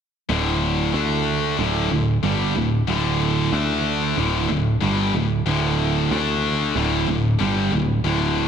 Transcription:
0.29 picked electric bass D1, distorted electric guitar D2 A2 D3
0.93 picked electric bass D2, distorted electric guitar D3 A3 D4
1.58 picked electric bass D1, distorted electric guitar D2 A2 D3
1.91 picked electric bass D1, distorted electric guitar D2 A2
2.23 picked electric bass G1, distorted electric guitar G2 D3 G3
2.56 picked electric bass D1, distorted electric guitar D2 A2
2.88 picked electric bass D1, distorted electric guitar D2 A2 D3
3.53 picked electric bass D2, distorted electric guitar D3 A3 D4
4.17 picked electric bass D1, distorted electric guitar D2 A2 D3
4.49 picked electric bass D1, distorted electric guitar D2 A2
4.81 picked electric bass G1, distorted electric guitar G2 D3 G3
5.14 picked electric bass D1, distorted electric guitar D2 A2
5.46 picked electric bass D1, distorted electric guitar D2 A2 D3
6.11 picked electric bass D2, distorted electric guitar D3 A3 D4
6.76 picked electric bass D1, distorted electric guitar D2 A2 D3
7.08 picked electric bass D1, distorted electric guitar D2 A2
7.39 picked electric bass G1, distorted electric guitar G2 D3 G3
7.72 picked electric bass D1, distorted electric guitar D2 A2
8.04 picked electric bass D1, distorted electric guitar D2 A2 D3

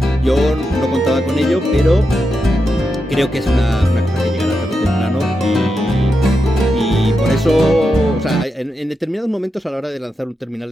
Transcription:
Already playing: upright bass C2
0.02 steel-string acoustic guitar C3 G3 A#3 E4 G4
0.25 steel-string acoustic guitar A#3 E4 G4
0.35 steel-string acoustic guitar C3 G3 A#3 E4 G4
0.41 steel-string acoustic guitar G4
0.58 steel-string acoustic guitar A#3 E4 G4
0.63 steel-string acoustic guitar G#4
0.70 upright bass F2, steel-string acoustic guitar F3 C4 D#4 A4
0.75 steel-string acoustic guitar A4
0.94 steel-string acoustic guitar A#4
1.06 steel-string acoustic guitar F3 C4 D#4 A4 C5
1.29 steel-string acoustic guitar C4 D#4 A4 D5
1.41 steel-string acoustic guitar F3 C4 D#4 A4 D#5
1.61 steel-string acoustic guitar C4 D#4 A4 D5
1.73 upright bass C2, steel-string acoustic guitar C3 G3 A#3 E4 G4
1.78 steel-string acoustic guitar E5
2.01 steel-string acoustic guitar G4
2.09 upright bass A#1, steel-string acoustic guitar C3 G3 A#3 E4 G4 A#4
2.31 steel-string acoustic guitar A#3 E4 G4 D5
2.42 upright bass A1, steel-string acoustic guitar C3 G3 A#3 E4 G4 E5
2.66 steel-string acoustic guitar A#3 E4 G4 C5
2.77 upright bass G1, steel-string acoustic guitar D3 F3 A#3 D4 G4
3.12 steel-string acoustic guitar D3 F3 A#3 D4 G4
3.33 steel-string acoustic guitar A#3 D4 G4
3.46 upright bass C2, steel-string acoustic guitar C3 G3 A#3 E4 G4 C5
3.67 steel-string acoustic guitar A#3 E4 G4
3.72 steel-string acoustic guitar D5
3.81 upright bass F2, steel-string acoustic guitar F3 C4 D#4 A4
3.85 steel-string acoustic guitar D#5
4.07 steel-string acoustic guitar G4
4.16 steel-string acoustic guitar F3 C4 D#4 A4 C5
4.37 steel-string acoustic guitar C4 D#4 A4 D#5
4.50 steel-string acoustic guitar F3 C4 D#4 A4 D5
4.71 steel-string acoustic guitar C4 D#4 A4 D#5
4.84 upright bass F#2, steel-string acoustic guitar C3 F#3 A3 D#4 F#4 F5
5.07 steel-string acoustic guitar D#5
5.20 steel-string acoustic guitar C3 F#3 A3 D#4 F#4 D5
5.41 steel-string acoustic guitar A3 D#4 F#4 C5
5.55 steel-string acoustic guitar C3 F#3 A3 D#4 F#4 B4
5.76 steel-string acoustic guitar A3 D#4 F#4 G#4
5.87 upright bass C2, steel-string acoustic guitar C3 G3 A#3 E4 G4
5.92 steel-string acoustic guitar G4
6.12 steel-string acoustic guitar A#4
6.22 steel-string acoustic guitar C3 G3 A#3 E4 G4 C5
6.44 steel-string acoustic guitar A#3 E4 G4 A4
6.56 steel-string acoustic guitar C3 G3 A#3 E4 G4
6.60 steel-string acoustic guitar A#4
6.77 steel-string acoustic guitar A#3 E4 G4 G#4
6.90 upright bass A1, steel-string acoustic guitar C#3 E3 G3 A3 C#4 E4 G4 A4
6.95 steel-string acoustic guitar G4
7.05 steel-string acoustic guitar A#4
7.18 steel-string acoustic guitar C#5
7.25 steel-string acoustic guitar C#3 E3 G3 A3 C#4 E4 G4 A4
7.30 steel-string acoustic guitar E5
7.45 steel-string acoustic guitar A3 C#4 G4
7.49 steel-string acoustic guitar D5
7.59 steel-string acoustic guitar C#3 E3 G3 A3 C#4 E4 G4 A4 C#5
7.82 steel-string acoustic guitar A3 C#4 G4
7.93 upright bass D2, steel-string acoustic guitar D3 F3 C4 D4 A4
8.29 steel-string acoustic guitar D3 F3 C4 D4 A4

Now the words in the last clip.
Yo no contaba con ello, pero creo que es una, una cosa que llegará tarde o temprano y y por eso, o sea, en, determinados momentos a la hora de lanzar un terminal